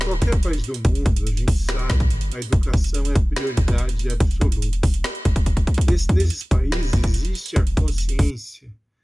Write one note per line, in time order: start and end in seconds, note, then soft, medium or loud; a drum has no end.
0.00 0.20 D1 loud
0.00 finger snap medium
0.00 snare loud
0.00 closed hi-hat medium
0.11 closed hi-hat soft
0.22 0.62 E1 loud
0.22 kick medium
0.22 closed hi-hat medium
0.32 kick loud
0.32 closed hi-hat medium
0.43 closed hi-hat medium
0.53 closed hi-hat medium
0.64 closed hi-hat soft
0.74 closed hi-hat medium
0.85 1.05 E1 loud
0.85 kick loud
0.85 closed hi-hat medium
0.95 closed hi-hat medium
1.06 1.46 E1 loud
1.06 kick loud
1.06 closed hi-hat medium
1.16 closed hi-hat medium
1.27 closed hi-hat medium
1.37 closed hi-hat medium
1.48 1.70 E1 loud
1.48 kick medium
1.48 open hi-hat medium
1.69 1.89 D1 loud
1.69 finger snap medium
1.69 snare loud
1.69 closed hi-hat medium
1.79 closed hi-hat soft
1.90 2.12 B1 loud
1.90 finger snap medium
1.90 kick medium
1.90 snare loud
1.90 closed hi-hat medium
2.00 kick loud
2.00 closed hi-hat medium
2.10 2.31 G1 medium
2.10 closed hi-hat medium
2.21 closed hi-hat medium
2.32 closed hi-hat soft
2.42 closed hi-hat medium
2.53 2.73 E1 loud
2.53 kick loud
2.53 closed hi-hat medium
2.63 closed hi-hat medium
2.73 3.14 E1 loud
2.73 kick loud
2.73 closed hi-hat medium
2.84 closed hi-hat medium
2.94 closed hi-hat medium
3.05 closed hi-hat medium
3.15 3.36 E1 loud
3.15 kick medium
3.15 closed hi-hat medium
3.36 finger snap medium
3.36 snare loud
3.36 closed hi-hat medium
3.47 closed hi-hat soft
3.57 4.18 E1 loud
3.57 kick medium
3.57 closed hi-hat medium
3.68 kick loud
3.68 closed hi-hat medium
3.78 closed hi-hat medium
3.89 closed hi-hat medium
3.99 closed hi-hat soft
4.10 closed hi-hat medium
4.20 4.41 E1 loud
4.20 kick loud
4.20 closed hi-hat medium
4.31 closed hi-hat medium
4.41 4.82 E1 loud
4.41 kick loud
4.41 closed hi-hat medium
4.52 closed hi-hat medium
4.62 closed hi-hat medium
4.73 closed hi-hat medium
4.83 5.03 E1 loud
4.83 kick medium
4.83 closed hi-hat soft
4.83 open hi-hat medium
4.94 closed hi-hat medium
5.04 finger snap medium
5.04 snare loud
5.04 closed hi-hat medium
5.15 closed hi-hat soft
5.25 5.66 E1 loud
5.25 kick medium
5.25 closed hi-hat medium
5.36 kick loud
5.36 closed hi-hat medium
5.46 kick medium
5.46 closed hi-hat medium
5.57 kick medium
5.57 closed hi-hat medium
5.67 kick medium
5.67 closed hi-hat soft
5.74 kick medium
5.74 closed hi-hat medium
5.81 closed hi-hat medium
5.88 6.08 E1 loud
5.88 kick loud
5.88 closed hi-hat medium
5.99 closed hi-hat medium
6.09 6.29 E2 loud
6.09 kick loud
6.09 closed hi-hat medium
6.20 closed hi-hat medium
6.30 closed hi-hat medium
6.41 closed hi-hat medium
6.51 6.91 D1 loud
6.51 kick medium
6.51 closed hi-hat medium
6.72 finger snap medium
6.72 snare loud
6.72 closed hi-hat medium
6.83 closed hi-hat soft
6.93 7.33 E1 loud
6.93 kick medium
6.93 closed hi-hat medium
7.04 kick loud
7.04 closed hi-hat medium
7.14 closed hi-hat medium
7.25 closed hi-hat medium
7.35 closed hi-hat soft
7.46 closed hi-hat medium
7.56 7.76 E1 loud
7.56 kick loud
7.56 closed hi-hat medium
7.67 closed hi-hat medium
7.77 8.17 E1 loud
7.77 kick loud
7.77 closed hi-hat medium
7.88 closed hi-hat medium
7.98 closed hi-hat medium
8.09 closed hi-hat medium
8.19 8.31 E1 loud
8.19 kick medium
8.19 open hi-hat medium